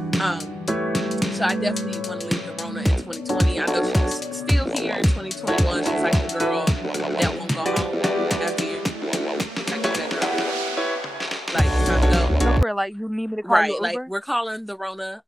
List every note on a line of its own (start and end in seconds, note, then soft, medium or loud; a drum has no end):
0.00 0.65 E3 medium
0.00 0.66 E3 medium
0.00 2.82 G3 medium
0.00 0.66 D4 medium
0.00 0.65 F#4 medium
0.00 0.65 G4 medium
0.00 0.65 B4 medium
0.00 0.65 D5 medium
0.00 0.66 F#5 medium
0.13 snare loud
0.13 closed hi-hat medium
0.40 closed hi-hat medium
0.67 2.84 A3 medium
0.67 2.83 A3 medium
0.67 2.83 E4 medium
0.67 2.83 G4 medium
0.67 2.84 B4 medium
0.67 2.83 B4 medium
0.67 2.84 C#5 medium
0.67 2.83 C#5 medium
0.67 closed hi-hat medium
0.95 snare medium
0.95 closed hi-hat medium
1.11 closed hi-hat soft
1.22 snare loud
1.22 closed hi-hat medium
1.49 closed hi-hat medium
1.76 closed hi-hat medium
1.93 closed hi-hat medium
2.04 closed hi-hat medium
2.20 closed hi-hat soft
2.31 snare loud
2.31 closed hi-hat medium
2.59 closed hi-hat medium
2.85 2.99 B1 loud
2.85 5.02 B3 medium
2.85 5.02 A4 medium
2.85 7.18 C#5 medium
2.85 5.02 D5 medium
2.85 kick loud
2.85 snare soft
2.85 closed hi-hat medium
2.85 riser medium
3.13 closed hi-hat medium
3.29 3.48 D4 medium
3.29 3.48 F#4 medium
3.29 3.48 A4 medium
3.29 3.48 C#5 medium
3.29 closed hi-hat soft
3.40 kick loud
3.40 snare soft
3.40 closed hi-hat medium
3.56 4.08 B1 medium
3.67 3.83 D4 medium
3.67 3.83 F#4 medium
3.67 3.83 A4 medium
3.67 3.83 C#5 medium
3.67 closed hi-hat medium
3.95 4.10 D4 medium
3.95 4.10 F#4 medium
3.95 4.10 A4 medium
3.95 4.10 C#5 loud
3.95 kick loud
3.95 cross-stick soft
3.95 snare soft
3.95 closed hi-hat medium
4.11 closed hi-hat medium
4.22 closed hi-hat medium
4.49 kick medium
4.49 snare medium
4.49 closed hi-hat medium
4.65 5.02 A1 loud
4.76 closed hi-hat medium
5.04 7.20 D4 medium
5.04 7.20 E5 medium
5.04 7.20 F#5 medium
5.04 kick loud
5.04 snare medium
5.04 closed hi-hat medium
5.31 closed hi-hat medium
5.47 5.72 D2 loud
5.47 5.58 E4 medium
5.47 5.58 F#4 medium
5.47 5.58 A4 medium
5.47 5.58 C#5 loud
5.47 closed hi-hat soft
5.58 kick loud
5.58 snare medium
5.58 closed hi-hat medium
5.74 6.27 D2 medium
5.86 6.38 E4 medium
5.86 6.38 F#4 medium
5.86 6.38 A4 medium
5.86 6.38 E5 medium
5.86 closed hi-hat medium
6.13 kick loud
6.13 snare medium
6.13 closed hi-hat medium
6.29 closed hi-hat medium
6.40 6.55 E4 medium
6.40 6.55 F#4 medium
6.40 6.55 A4 medium
6.40 6.55 B4 medium
6.40 closed hi-hat medium
6.67 kick loud
6.67 snare medium
6.67 closed hi-hat medium
6.84 7.20 D2 loud
6.94 cross-stick soft
6.94 closed hi-hat medium
7.00 cross-stick soft
7.04 cross-stick soft
7.11 cross-stick soft
7.13 cross-stick soft
7.18 7.36 E2 loud
7.18 9.38 E4 medium
7.18 10.46 G4 medium
7.18 9.38 D5 medium
7.18 kick loud
7.18 cross-stick soft
7.18 snare medium
7.18 closed hi-hat medium
7.49 snare medium
7.49 closed hi-hat medium
7.65 7.85 F#4 medium
7.65 7.85 G4 medium
7.65 7.85 B4 medium
7.65 7.85 D5 medium
7.65 closed hi-hat soft
7.76 kick loud
7.76 snare medium
7.76 closed hi-hat medium
7.93 8.45 E2 medium
8.04 8.19 F#4 medium
8.04 8.19 G4 medium
8.04 8.19 B4 medium
8.04 8.19 D5 loud
8.04 snare medium
8.04 closed hi-hat medium
8.31 8.46 F#4 medium
8.31 8.46 G4 medium
8.31 8.46 B4 medium
8.31 8.46 D5 loud
8.31 kick loud
8.31 snare medium
8.31 closed hi-hat medium
8.48 closed hi-hat medium
8.58 snare medium
8.58 closed hi-hat medium
8.85 kick loud
8.85 snare medium
8.85 closed hi-hat medium
9.02 9.39 D2 loud
9.13 snare medium
9.13 closed hi-hat medium
9.39 10.48 A3 medium
9.39 10.48 B4 medium
9.39 10.48 C#5 medium
9.39 kick loud
9.39 snare medium
9.39 closed hi-hat medium
9.39 noise sweep medium
9.57 snare medium
9.68 snare loud
9.68 closed hi-hat medium
9.84 10.09 A1 loud
9.84 9.94 E4 medium
9.84 9.94 G4 medium
9.84 9.94 B4 medium
9.84 9.94 C#5 loud
9.84 snare medium
9.84 closed hi-hat soft
9.94 kick loud
9.94 snare loud
9.94 closed hi-hat medium
10.11 10.49 E2 loud
10.11 snare medium
10.22 10.74 E4 medium
10.22 10.74 G4 medium
10.22 10.74 B4 medium
10.22 10.74 F#5 medium
10.22 snare loud
10.22 closed hi-hat medium
10.38 snare medium
10.77 10.92 E4 medium
10.77 10.92 G4 medium
10.77 10.92 B4 medium
10.77 10.92 C#5 medium
11.04 high tom medium
11.20 snare medium
11.31 snare medium
11.48 snare medium
11.58 11.84 B1 loud
11.58 12.63 B3 medium
11.58 12.63 D4 medium
11.58 11.96 D4 loud
11.58 11.96 F#4 loud
11.58 12.63 A4 medium
11.58 11.96 A4 medium
11.58 12.63 C#5 medium
11.58 11.96 C#5 loud
11.58 kick loud
11.58 closed hi-hat medium
11.58 crash loud
11.58 impact medium
11.86 12.27 B1 medium
11.86 closed hi-hat medium
12.02 12.21 D4 medium
12.02 12.21 F#4 medium
12.02 12.21 A4 medium
12.02 12.21 C#5 medium
12.02 closed hi-hat soft
12.13 snare loud
12.13 closed hi-hat medium
12.30 12.39 D2 loud
12.40 12.63 B1 loud
12.40 12.56 D4 medium
12.40 12.56 F#4 medium
12.40 12.56 A4 medium
12.40 12.56 C#5 loud
12.40 closed hi-hat medium
12.57 kick medium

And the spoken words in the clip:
Um, so I definitely want to leave the Rona in 2020. I know she's still here in 2021. She's like the girl that won't go home after you're like, okay, girl, like it's time to go. No, for like you need me to call right, you like we're calling the Rona